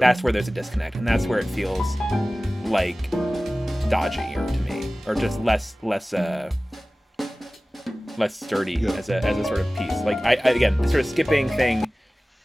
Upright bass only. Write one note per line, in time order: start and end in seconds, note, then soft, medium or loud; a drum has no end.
1.08 1.28 G#1 medium
1.29 muted upright bass stroke soft
1.41 1.75 B1 medium
1.76 2.09 C#2 medium
2.10 2.30 G#2 medium
2.32 muted upright bass stroke soft
2.44 2.64 G2 medium
2.66 muted upright bass stroke soft
2.79 3.11 F2 medium
3.13 3.32 D#2 medium
3.35 muted upright bass stroke soft
3.47 3.79 C2 medium
3.81 4.14 D2 medium
4.15 4.48 D#2 medium
4.48 4.68 B1 medium
4.82 5.02 A#1 medium
5.03 muted upright bass stroke soft
5.16 5.36 G#1 medium
9.22 9.55 F#1 medium
9.56 9.89 F#2 medium
9.90 10.23 F2 medium
10.24 10.57 D#2 medium
10.58 10.90 C#2 medium
10.91 11.24 A#1 medium
11.25 11.58 G#1 medium
11.59 11.85 D#2 medium